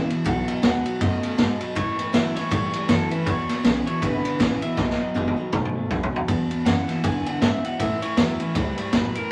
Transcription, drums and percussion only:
0.10 ride medium
0.25 kick loud
0.25 ride medium
0.48 ride medium
0.63 snare loud
0.63 ride medium
0.86 ride medium
1.01 kick loud
1.01 snare soft
1.01 ride medium
1.23 ride medium
1.38 kick medium
1.38 snare loud
1.38 ride medium
1.61 ride medium
1.76 kick loud
1.76 ride medium
1.99 ride medium
2.14 snare loud
2.14 ride medium
2.36 snare soft
2.36 ride medium
2.51 kick loud
2.51 ride medium
2.73 ride medium
2.89 kick medium
2.89 snare loud
2.89 ride loud
3.11 ride medium
3.27 kick loud
3.27 ride medium
3.49 snare soft
3.49 ride medium
3.64 snare loud
3.64 ride medium
3.87 ride medium
4.02 kick loud
4.02 ride medium
4.25 ride medium
4.40 kick medium
4.40 snare loud
4.40 ride medium
4.62 ride medium
4.77 kick loud
4.77 snare medium
4.90 snare medium
5.15 high tom medium
5.28 high tom medium
5.53 kick loud
5.53 mid tom medium
5.65 mid tom medium
5.91 kick medium
5.91 floor tom medium
6.03 floor tom loud
6.16 floor tom loud
6.28 kick loud
6.28 ride medium
6.51 ride medium
6.66 snare loud
6.66 ride medium
6.89 snare soft
6.89 ride medium
7.04 kick loud
7.04 ride medium
7.26 ride medium
7.42 kick medium
7.42 snare loud
7.42 ride medium
7.64 ride medium
7.80 kick loud
7.80 ride medium
8.02 ride medium
8.17 snare loud
8.17 ride medium
8.40 ride medium
8.55 kick loud
8.55 snare soft
8.55 ride medium
8.78 ride medium
8.93 kick medium
8.93 snare loud
8.93 ride medium
9.15 ride medium

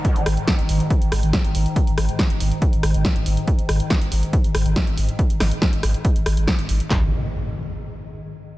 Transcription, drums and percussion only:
0.05 kick loud
0.05 closed hi-hat medium
0.16 closed hi-hat soft
0.26 cross-stick loud
0.26 open hi-hat loud
0.37 closed hi-hat soft
0.48 kick loud
0.48 snare loud
0.48 closed hi-hat medium
0.59 closed hi-hat medium
0.69 open hi-hat loud
0.80 closed hi-hat medium
0.90 kick loud
0.90 closed hi-hat medium
1.02 closed hi-hat soft
1.12 cross-stick loud
1.12 open hi-hat loud
1.23 closed hi-hat medium
1.33 kick loud
1.33 snare loud
1.33 closed hi-hat medium
1.44 closed hi-hat medium
1.55 open hi-hat loud
1.66 closed hi-hat soft
1.76 kick loud
1.76 closed hi-hat medium
1.87 closed hi-hat medium
1.98 cross-stick medium
1.98 open hi-hat loud
2.09 closed hi-hat soft
2.19 kick loud
2.19 snare loud
2.19 closed hi-hat medium
2.30 closed hi-hat medium
2.40 open hi-hat loud
2.52 closed hi-hat soft
2.62 kick loud
2.62 closed hi-hat medium
2.73 closed hi-hat soft
2.83 cross-stick medium
2.83 open hi-hat loud
2.94 closed hi-hat soft
3.05 kick loud
3.05 snare loud
3.05 closed hi-hat medium
3.16 closed hi-hat medium
3.26 open hi-hat loud
3.37 closed hi-hat soft
3.48 kick loud
3.48 closed hi-hat medium
3.59 closed hi-hat medium
3.69 cross-stick medium
3.69 open hi-hat loud
3.80 closed hi-hat medium
3.90 kick loud
3.90 snare loud
3.90 closed hi-hat medium
4.01 closed hi-hat medium
4.12 open hi-hat loud
4.23 closed hi-hat medium
4.33 kick loud
4.33 closed hi-hat medium
4.44 closed hi-hat soft
4.55 cross-stick medium
4.55 open hi-hat loud
4.66 closed hi-hat medium
4.76 kick loud
4.76 snare loud
4.76 closed hi-hat medium
4.87 closed hi-hat medium
4.97 open hi-hat loud
5.09 closed hi-hat medium
5.19 kick loud
5.19 closed hi-hat medium
5.30 closed hi-hat medium
5.40 cross-stick medium
5.40 snare medium
5.40 open hi-hat loud
5.51 closed hi-hat medium
5.62 kick loud
5.62 snare loud
5.62 closed hi-hat medium
5.73 closed hi-hat medium
5.83 cross-stick medium
5.83 open hi-hat loud
5.94 closed hi-hat medium
6.05 kick loud
6.05 closed hi-hat medium
6.16 closed hi-hat soft
6.26 cross-stick medium
6.26 open hi-hat loud
6.37 closed hi-hat medium
6.48 kick loud
6.48 cross-stick medium
6.48 snare loud
6.48 closed hi-hat medium
6.59 closed hi-hat medium
6.69 open hi-hat loud
6.80 closed hi-hat medium
6.90 kick loud
6.90 snare loud
6.90 clap medium

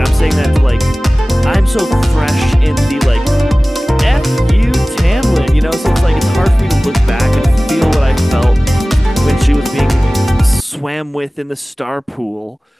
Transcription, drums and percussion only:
0.06 kick loud
0.06 clap loud
0.06 closed hi-hat medium
0.31 clap soft
0.31 open hi-hat loud
0.44 closed hi-hat soft
0.56 kick loud
0.56 closed hi-hat medium
0.69 closed hi-hat soft
0.81 open hi-hat loud
0.94 closed hi-hat soft
1.05 kick loud
1.05 clap loud
1.05 closed hi-hat medium
1.18 closed hi-hat soft
1.30 open hi-hat loud
1.43 closed hi-hat soft
1.54 kick loud
1.54 closed hi-hat medium
1.68 closed hi-hat soft
1.79 open hi-hat loud
1.92 closed hi-hat soft
2.03 kick loud
2.03 clap loud
2.03 closed hi-hat medium
2.28 open hi-hat loud
2.41 closed hi-hat soft
2.53 kick loud
2.53 closed hi-hat medium
2.66 closed hi-hat soft
2.77 open hi-hat loud
2.90 closed hi-hat soft
3.02 kick loud
3.02 clap loud
3.02 closed hi-hat medium
3.15 closed hi-hat soft
3.27 open hi-hat loud
3.40 closed hi-hat soft
3.51 kick loud
3.51 closed hi-hat medium
3.64 open hi-hat medium
3.76 open hi-hat loud
3.89 closed hi-hat soft
4.00 kick loud
4.00 clap loud
4.00 closed hi-hat medium
4.25 clap soft
4.25 open hi-hat loud
4.38 closed hi-hat soft
4.49 kick loud
4.49 closed hi-hat medium
4.63 closed hi-hat soft
4.74 open hi-hat loud
4.87 closed hi-hat soft
4.98 kick loud
4.98 clap loud
4.98 closed hi-hat medium
5.12 closed hi-hat soft
5.23 open hi-hat loud
5.36 closed hi-hat soft
5.48 kick loud
5.48 closed hi-hat medium
5.48 shaker soft
5.61 closed hi-hat soft
5.61 high conga medium
5.72 open hi-hat loud
5.72 muted conga medium
5.72 shaker medium
5.86 closed hi-hat soft
5.86 shaker medium
5.97 kick loud
5.97 clap loud
5.97 closed hi-hat medium
5.97 shaker soft
6.21 open hi-hat loud
6.21 muted conga medium
6.21 shaker medium
6.35 closed hi-hat soft
6.35 shaker soft
6.46 kick loud
6.46 closed hi-hat medium
6.46 shaker soft
6.59 closed hi-hat soft
6.59 muted conga soft
6.70 open hi-hat loud
6.70 shaker medium
6.83 closed hi-hat soft
6.83 low conga medium
6.83 shaker soft
6.95 kick loud
6.95 clap loud
6.95 closed hi-hat medium
6.95 shaker soft
7.08 closed hi-hat soft
7.08 muted conga medium
7.08 low conga medium
7.20 open hi-hat loud
7.20 shaker medium
7.33 closed hi-hat soft
7.33 shaker medium
7.44 kick loud
7.44 closed hi-hat medium
7.44 muted conga medium
7.44 shaker soft
7.57 open hi-hat medium
7.57 high conga medium
7.69 open hi-hat medium
7.69 shaker medium
7.82 closed hi-hat soft
7.82 low conga medium
7.82 shaker medium
7.93 kick loud
7.93 clap loud
7.93 closed hi-hat medium
7.93 muted conga medium
7.93 shaker soft
8.18 clap soft
8.18 open hi-hat loud
8.18 shaker medium
8.31 closed hi-hat soft
8.31 muted conga soft
8.31 low conga medium
8.31 shaker medium
8.43 kick loud
8.43 closed hi-hat medium
8.43 shaker soft
8.56 closed hi-hat soft
8.67 open hi-hat loud
8.67 shaker medium
8.80 closed hi-hat soft
8.80 muted conga medium
8.80 shaker soft
8.91 kick loud
8.91 clap loud
8.91 closed hi-hat medium
8.91 shaker soft
9.05 closed hi-hat soft
9.16 open hi-hat loud
9.16 muted conga soft
9.16 shaker medium
9.29 closed hi-hat soft
9.29 low conga medium
9.29 shaker soft
9.41 kick loud
9.41 closed hi-hat medium
9.41 shaker soft
9.54 closed hi-hat soft
9.54 high conga medium
9.66 open hi-hat loud
9.66 muted conga medium
9.66 shaker loud
9.79 closed hi-hat medium
9.79 shaker medium
9.90 kick loud
9.90 clap loud
9.90 closed hi-hat medium
9.90 shaker soft
10.03 muted conga soft
10.15 open hi-hat loud
10.15 shaker loud
10.28 closed hi-hat medium
10.28 shaker medium
10.39 kick loud
10.39 closed hi-hat medium
10.39 shaker soft
10.53 closed hi-hat soft
10.53 muted conga medium

